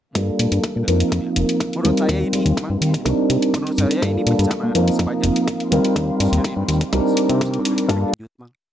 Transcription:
0.15 0.31 G2 medium
0.15 0.83 G3 medium
0.15 0.83 A#3 medium
0.15 0.83 D4 medium
0.15 0.83 F4 medium
0.15 0.87 A4 medium
0.15 0.84 A4 medium
0.15 1.83 F5 medium
0.15 kick loud
0.15 closed hi-hat medium
0.39 0.47 A#2 medium
0.39 closed hi-hat medium
0.52 0.59 G2 medium
0.52 closed hi-hat soft
0.64 kick loud
0.64 closed hi-hat medium
0.76 0.83 A#2 medium
0.87 1.03 F2 medium
0.87 1.80 F3 medium
0.87 1.80 A#3 medium
0.87 1.80 C4 medium
0.87 1.80 D#4 medium
0.87 1.83 A#4 medium
0.87 1.80 A#4 medium
0.87 1.83 D#6 medium
0.87 closed hi-hat medium
1.00 closed hi-hat soft
1.12 1.20 F2 medium
1.12 kick loud
1.12 closed hi-hat medium
1.36 1.44 F1 medium
1.36 closed hi-hat medium
1.49 closed hi-hat soft
1.60 kick loud
1.60 closed hi-hat medium
1.73 closed hi-hat soft
1.84 1.92 D#2 medium
1.84 3.01 G3 medium
1.84 3.01 C4 medium
1.84 3.01 D#4 medium
1.84 3.01 F4 medium
1.84 3.04 G4 medium
1.84 3.01 A#4 medium
1.84 3.04 F5 medium
1.84 3.04 C6 medium
1.84 closed hi-hat medium
1.97 closed hi-hat soft
2.09 2.24 D#2 medium
2.09 kick loud
2.09 closed hi-hat medium
2.33 2.41 G2 medium
2.33 closed hi-hat medium
2.45 2.53 D#2 loud
2.45 closed hi-hat soft
2.57 kick loud
2.57 closed hi-hat medium
2.70 2.77 G2 medium
2.81 2.97 D#2 medium
2.81 closed hi-hat medium
2.94 kick medium
2.94 closed hi-hat soft
3.05 3.13 C2 medium
3.05 3.97 G3 medium
3.05 3.97 C4 medium
3.05 3.98 D4 medium
3.05 3.98 D#4 medium
3.05 4.01 A#4 medium
3.05 3.98 A#4 medium
3.05 4.01 D6 medium
3.05 kick loud
3.05 closed hi-hat medium
3.30 3.37 C3 medium
3.30 closed hi-hat medium
3.42 closed hi-hat soft
3.54 kick loud
3.54 closed hi-hat medium
3.67 closed hi-hat soft
3.78 3.86 G2 medium
3.78 closed hi-hat medium
3.91 closed hi-hat soft
4.02 4.18 G2 medium
4.02 4.70 G3 medium
4.02 4.70 A#3 medium
4.02 4.70 D4 medium
4.02 4.70 F4 medium
4.02 4.74 A4 medium
4.02 4.71 A4 medium
4.02 6.90 F5 medium
4.02 kick loud
4.02 closed hi-hat medium
4.26 4.34 A#2 medium
4.26 closed hi-hat medium
4.39 4.46 G2 loud
4.39 closed hi-hat soft
4.51 kick loud
4.51 closed hi-hat medium
4.63 4.71 A#2 medium
4.74 4.90 F2 medium
4.74 5.67 F3 medium
4.74 5.67 A#3 medium
4.74 5.67 C4 medium
4.74 5.67 D#4 medium
4.74 5.71 A#4 medium
4.74 5.67 A#4 medium
4.74 5.71 D#6 medium
4.74 closed hi-hat medium
4.88 closed hi-hat soft
4.99 5.07 F2 medium
4.99 kick loud
4.99 closed hi-hat medium
5.23 5.31 F1 medium
5.23 closed hi-hat medium
5.36 closed hi-hat soft
5.48 kick loud
5.48 closed hi-hat medium
5.60 closed hi-hat soft
5.71 5.79 D#2 medium
5.71 6.88 G3 medium
5.71 6.88 C4 medium
5.71 6.88 D#4 medium
5.71 6.88 F4 medium
5.71 6.91 G4 medium
5.71 6.88 A#4 medium
5.71 6.91 C6 medium
5.71 closed hi-hat medium
5.84 closed hi-hat soft
5.96 6.11 D#2 medium
5.96 kick loud
5.96 closed hi-hat medium
6.20 6.28 G2 medium
6.20 closed hi-hat medium
6.32 6.40 D#2 loud
6.32 closed hi-hat soft
6.44 kick loud
6.44 closed hi-hat medium
6.57 6.64 G2 medium
6.68 6.84 D#2 medium
6.68 closed hi-hat medium
6.81 kick medium
6.81 closed hi-hat soft
6.92 7.00 C2 medium
6.92 7.85 G3 medium
6.92 7.85 C4 medium
6.92 7.85 D4 medium
6.92 7.85 D#4 medium
6.92 7.89 A#4 medium
6.92 7.85 A#4 medium
6.92 7.88 D6 medium
6.92 kick loud
6.92 closed hi-hat medium
7.17 closed hi-hat medium
7.29 7.58 C3 loud
7.29 closed hi-hat soft
7.41 kick loud
7.41 closed hi-hat medium
7.54 closed hi-hat soft
7.65 closed hi-hat medium
7.78 closed hi-hat soft
7.89 8.05 G2 medium
7.89 8.14 G3 medium
7.89 8.02 A#3 medium
7.89 8.14 A#3 medium
7.89 8.14 D4 medium
7.89 8.02 D4 medium
7.89 8.14 F4 medium
7.89 8.02 F4 medium
7.89 8.14 A4 medium
7.89 8.00 A4 medium
7.89 8.14 F5 medium
7.89 kick loud
7.89 closed hi-hat medium
8.01 8.14 D4 soft
8.01 8.14 F4 soft
8.01 8.14 A4 medium
8.01 tambourine soft

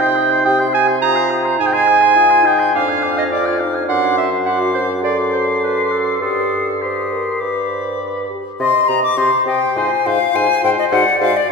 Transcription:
0.00 1.56 C3 medium
0.00 0.47 D#4 medium
0.00 0.44 G5 loud
0.00 0.18 C6 medium
0.00 0.17 G6 medium
0.15 0.33 G5 medium
0.15 0.31 D#6 medium
0.30 0.45 C6 medium
0.30 0.43 G6 medium
0.43 1.02 G4 medium
0.43 0.62 G5 medium
0.43 0.58 G5 loud
0.43 0.61 D#6 medium
0.59 0.75 C6 medium
0.59 0.74 G6 medium
0.73 0.89 G5 medium
0.73 0.87 G#5 loud
0.73 0.89 D#6 medium
0.88 1.00 C6 medium
0.88 1.01 G6 medium
1.01 1.61 F4 medium
1.01 1.16 G5 medium
1.01 1.39 A#5 loud
1.01 1.17 D#6 medium
1.15 1.31 C6 medium
1.15 1.32 G6 medium
1.30 1.46 G5 medium
1.30 1.47 D#6 medium
1.44 1.58 C6 medium
1.44 1.59 G6 medium
1.59 2.78 G#2 medium
1.59 2.18 D#4 medium
1.59 1.74 G#5 medium
1.59 1.68 G#5 loud
1.59 1.75 D#6 medium
1.67 1.75 G5 medium
1.73 2.48 G#5 loud
1.73 1.88 C6 medium
1.73 1.89 G#6 medium
1.86 2.03 G#5 medium
1.86 2.03 D#6 medium
2.01 2.15 C6 medium
2.01 2.15 G#6 medium
2.16 2.47 F4 medium
2.16 2.32 G#5 medium
2.16 2.32 D#6 medium
2.30 2.47 C6 medium
2.30 2.46 G#6 medium
2.45 2.73 D#4 medium
2.45 2.75 G5 loud
2.45 2.61 G#5 medium
2.45 2.61 D#6 medium
2.59 2.74 C6 medium
2.59 2.74 G#6 medium
2.74 3.89 F2 medium
2.74 3.31 D4 medium
2.74 2.91 F5 medium
2.74 3.18 F5 loud
2.74 2.90 D6 medium
2.88 3.05 G#5 medium
2.88 3.04 F6 medium
3.03 3.19 F5 medium
3.03 3.19 D6 medium
3.17 3.25 D#5 medium
3.17 3.31 G#5 medium
3.17 3.30 F6 medium
3.31 3.59 F4 medium
3.31 3.60 D5 medium
3.31 3.48 F5 medium
3.31 3.47 D6 medium
3.45 3.61 G#5 medium
3.45 3.61 F6 medium
3.60 3.90 D#4 medium
3.60 3.76 F5 medium
3.60 3.76 D6 medium
3.74 3.89 G#5 medium
3.74 3.87 F6 medium
3.88 6.18 F#2 medium
3.88 4.26 D4 medium
3.88 4.16 F#5 loud
3.88 4.43 C6 medium
3.88 4.20 D6 medium
4.17 4.30 E5 medium
4.46 5.04 F#4 medium
4.46 4.59 F#5 medium
4.46 4.88 C6 medium
4.46 5.03 D6 medium
4.74 4.88 C5 medium
5.03 6.20 A4 medium
5.03 5.17 D5 medium
5.03 6.19 C6 medium
5.03 6.23 D6 medium
5.33 5.46 C5 medium
5.63 5.93 B4 medium
5.92 6.21 A4 medium
6.20 7.24 G2 medium
6.20 6.74 G4 medium
6.20 6.83 A4 medium
6.20 6.80 C6 medium
6.20 6.81 D#6 soft
6.81 8.30 G4 medium
6.81 7.13 C5 medium
6.81 7.40 C6 soft
6.81 7.42 D#6 soft
7.11 7.43 A#4 medium
7.40 8.28 G2 medium
7.40 7.71 B4 medium
7.40 8.28 B5 medium
7.40 8.30 D6 soft
7.70 8.02 C5 medium
8.00 8.29 B4 medium
8.30 8.43 G4 soft
8.59 8.73 C3 medium
8.59 8.73 G4 medium
8.59 9.14 D#5 medium
8.59 8.73 D#5 medium
8.59 8.90 C6 medium
8.88 9.02 C3 medium
8.88 9.02 G4 medium
8.88 9.02 D#5 medium
8.88 9.03 A#5 medium
9.03 9.19 D6 medium
9.17 9.31 C3 medium
9.17 9.31 G4 medium
9.17 10.32 C5 medium
9.17 9.31 D#5 medium
9.17 9.46 C6 loud
9.46 9.59 C3 medium
9.46 9.60 G4 medium
9.46 9.60 D#5 medium
9.46 9.79 G5 medium
9.76 9.89 G#2 medium
9.76 9.90 F4 medium
9.76 9.90 C5 medium
9.76 10.08 G#5 loud
10.05 10.19 G#2 medium
10.05 10.19 F4 medium
10.05 10.19 C5 medium
10.05 10.37 F5 loud
10.34 10.48 G#2 medium
10.34 10.47 F4 medium
10.34 10.48 C5 medium
10.34 10.94 C5 medium
10.34 10.64 G#5 loud
10.62 10.77 G#2 medium
10.62 10.76 F4 medium
10.62 10.77 C5 medium
10.62 10.70 G5 loud
10.79 10.85 D#5 loud
10.91 11.05 G#2 medium
10.91 11.06 F#4 medium
10.91 11.05 C5 medium
10.91 11.52 D5 loud
10.91 11.20 F#5 loud
11.21 11.34 G#2 medium
11.21 11.34 F#4 medium
11.21 11.34 C5 medium
11.21 11.38 F5 loud
11.37 11.50 D5 loud

